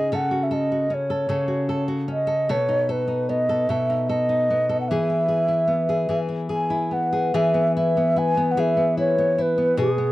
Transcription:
Already playing: C#3 C#4 D#4 G#4 D#5
0.12 C#3 A4 F#5
0.31 F#4
0.43 E5
0.51 A4 D#5
0.72 F#4
0.90 C#4 C#5
1.10 A4
1.29 C#3 A4
1.48 F#4
1.69 A4
1.88 F#4
2.08 C#4
2.12 D#5
2.27 A4
2.49 B2 A4 C#5
2.69 D#4
2.89 A4 B4
3.08 D#4
3.29 B3 D#5
3.49 A4
3.69 B2 A4 E5
3.90 D#4
4.09 A4 D#5
4.29 D#4
4.50 B3
4.69 A4
4.81 F#5
4.88 E3 G#4 E5
5.10 E4
5.28 G#4
5.48 E4
5.68 B3
5.89 G#4
6.09 E3 G#4
6.29 E4
6.49 G#4 G#5
6.70 E4
6.91 B3 F#5
7.13 G#4
7.34 E3 G#4 E5
7.54 B3
7.76 E4 E5
7.97 B3
8.16 E4 G#5
8.37 B3
8.51 F#5
8.57 E3 G#4 E5
8.77 B3
8.97 E4 C#5
9.18 B3
9.38 E4 B4
9.58 B3
9.77 B2 G#4
9.98 B3

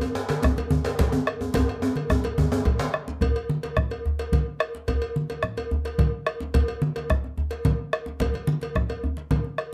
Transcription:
0.01 cowbell, djembe tone
0.15 djembe slap
0.29 bombo rim, cowbell, djembe slap, high conga
0.42 bombo rim, bombo low, djembe tone, low conga
0.57 cowbell, djembe slap, high conga, djembe tone
0.71 djembe slap, high conga, djembe tone, djembe bass
0.85 cowbell, djembe slap
0.99 bombo low, cowbell, djembe slap, low conga
1.12 djembe tone, high conga
1.27 bombo rim, cowbell, djembe slap
1.40 bombo rim, djembe tone
1.54 bombo low, cowbell, high conga, djembe tone, low conga, djembe bass
1.69 cowbell
1.82 djembe tone
1.96 cowbell, djembe slap, high conga
2.10 bombo rim, bombo low, high conga, djembe tone, low conga
2.24 bombo rim, cowbell, djembe slap, djembe tone
2.38 djembe slap, djembe tone, high conga, djembe bass
2.52 bombo rim, djembe tone
2.65 bombo low, cowbell, low conga
2.79 bombo rim, djembe slap, high conga
2.94 bombo rim, high conga
3.08 djembe slap, djembe tone
3.21 bombo rim, bombo low, cowbell, low conga, djembe bass
3.36 cowbell
3.49 high conga
3.63 cowbell, djembe slap
3.77 bombo rim, bombo low, low conga
3.91 cowbell, djembe tone
4.06 djembe slap, high conga, djembe bass
4.19 bombo rim, cowbell, djembe slap
4.32 bombo low, cowbell, high conga, low conga
4.60 bombo rim, cowbell
4.75 djembe slap
4.88 bombo rim, bombo low, cowbell, low conga, djembe bass
5.02 cowbell
5.16 high conga
5.30 cowbell, djembe slap
5.43 bombo rim, low conga
5.57 cowbell, djembe tone
5.71 djembe slap, high conga, djembe bass
5.85 bombo rim, cowbell, djembe slap
5.98 bombo low, cowbell, high conga, low conga
6.27 bombo rim, cowbell
6.40 djembe slap, djembe tone
6.54 bombo rim, bombo low, cowbell, low conga, djembe bass
6.68 cowbell
6.82 high conga
6.96 cowbell, djembe slap
7.10 bombo rim, bombo low, low conga
7.24 djembe tone
7.38 djembe slap, high conga, djembe bass
7.51 bombo rim, cowbell, djembe slap
7.65 bombo low, cowbell, high conga, low conga
7.93 bombo rim, cowbell
8.06 djembe slap, djembe tone
8.20 bombo rim, bombo low, cowbell, djembe bass, low conga
8.34 cowbell, high conga
8.47 high conga
8.61 cowbell, djembe slap, high conga
8.75 bombo rim, bombo low, high conga, low conga
8.89 bombo rim, cowbell, djembe tone, high conga
9.03 bombo rim, djembe bass
9.17 bombo rim, djembe slap, high conga
9.31 bombo low, cowbell, high conga, low conga
9.44 high conga
9.58 bombo rim, cowbell

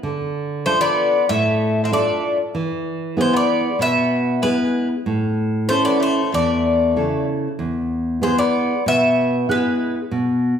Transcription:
0.03 D3
0.66 A3 D4 F4 A4 C5
0.81 B3 D5
1.29 A2 A3 E5
1.84 C4 E5
1.92 A3 D4 F4 A4 D5
2.55 E3
3.17 G#3 B3 E4 G#4
3.21 C5
3.33 B3 D5
3.79 B2 B3 E5
4.42 G#3 B3 E4 G#4 B4
5.06 A2
5.69 A3 C#4 E4 A4 C5
5.85 B3 D5
6.00 A3 C5
6.32 E2 A3 D5
6.96 C#3 E4 A4
7.59 E2
8.21 G#3 B3 E4 G#4 C5
8.38 B3 D5
8.86 B2 B3 E5
9.49 G#3 B3 E4 G#4 B4
10.11 B2

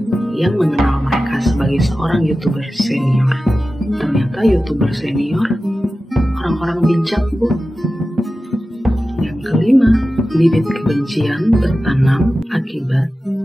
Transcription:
0.13 taiko low-mid, taiko high
0.29 taiko high
0.46 taiko low-mid, taiko high
0.63 taiko high
0.79 taiko rim, taiko, taiko high
0.96 taiko high
1.12 taiko rim, taiko high
1.30 taiko high
1.46 taiko, taiko low-mid, taiko mid, taiko high
1.63 taiko low-mid, taiko mid, taiko high
1.78 taiko, taiko low-mid, taiko mid, taiko high
2.13 taiko low-mid, taiko mid, taiko high
2.30 taiko low-mid, taiko mid, taiko high
2.46 taiko low-mid, taiko mid, taiko high
2.80 taiko high
2.97 taiko high
3.14 taiko high
3.31 taiko high
3.47 taiko, taiko low-mid, taiko high
3.64 taiko high
3.81 taiko high
3.99 taiko high
4.15 taiko low-mid, taiko high
4.32 taiko high
4.47 taiko, taiko high
4.65 taiko high
4.81 taiko low-mid, taiko high
4.99 taiko high
5.15 taiko low-mid, taiko high
5.33 taiko low-mid, taiko high
5.50 taiko high
5.67 taiko high
5.84 taiko high
6.00 taiko high
6.16 taiko, taiko mid, taiko high
6.33 taiko high
6.50 taiko high
6.66 taiko high
6.83 taiko mid, taiko high
7.01 taiko high
7.17 taiko, taiko high
7.35 taiko high
7.50 taiko mid, taiko high
7.68 taiko high
7.84 taiko mid, taiko high
8.00 taiko mid, taiko high
8.19 taiko high
8.36 taiko high
8.53 taiko high
8.70 taiko high
8.85 taiko, taiko low-mid, taiko high
9.04 taiko high
9.19 taiko low-mid, taiko high
9.37 taiko high
9.54 taiko low-mid, taiko high
9.71 taiko high
9.86 taiko, taiko low-mid, taiko high
10.02 taiko low-mid, taiko high
10.19 taiko low-mid, taiko high
10.36 taiko low-mid, taiko high
10.53 taiko low-mid, taiko high
10.69 taiko high
10.86 taiko low-mid, taiko high
11.04 taiko high
11.20 taiko low-mid
11.37 taiko high
11.52 taiko, taiko low-mid, taiko mid, taiko high
11.69 taiko low-mid, taiko mid, taiko high
11.86 taiko low-mid, taiko mid, taiko high
12.03 taiko low-mid, taiko mid, taiko high
12.19 taiko, taiko low-mid, taiko mid, taiko high
12.36 taiko low-mid, taiko mid

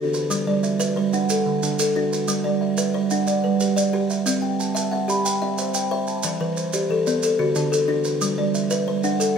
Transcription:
Already playing: D4 F#4 A4
0.14 B4, maracas
0.30 G3, maracas
0.47 G3 D5
0.63 E5, maracas
0.80 B4 E5, maracas
0.96 G3 B4 C5
1.13 D4 F#5, maracas
1.30 A4, maracas
1.46 D3
1.63 D3 D4, maracas
1.79 A4, maracas
1.96 D4 F#4
2.12 B4, maracas
2.28 G3, maracas
2.44 G3 D5
2.61 E5
2.77 B4 E5, maracas
2.94 G3 B4 C5
3.10 D4 F#5, maracas
3.27 D5, maracas
3.44 G3 B4
3.60 G4 B4, maracas
3.76 D5, maracas
3.93 G4 B4
4.10 E5, maracas
4.26 C4, maracas
4.42 C4 G5
4.60 A5, maracas
4.75 E5 A5, maracas
4.91 C4 E5 F#5
5.08 G4 B5, maracas
5.25 G5, maracas
5.42 C4 E5
5.58 C5 E5, maracas
5.74 G5, maracas
5.91 C5 E5
6.07 A5, maracas
6.23 E3, maracas
6.41 E3 B4
6.57 C5, maracas
6.73 G4 C5, maracas
6.90 E3 G4 A4
7.07 B3 D5, maracas
7.23 A4, maracas
7.39 D3 F#4
7.55 D3 D4, maracas
7.72 A4, maracas
7.88 D4 F#4
8.04 B4, maracas
8.21 G3, maracas
8.38 G3 D5
8.54 E5, maracas
8.70 B4 E5, maracas
8.88 G3 B4 C5
9.04 D4 F#5, maracas
9.20 A4, maracas

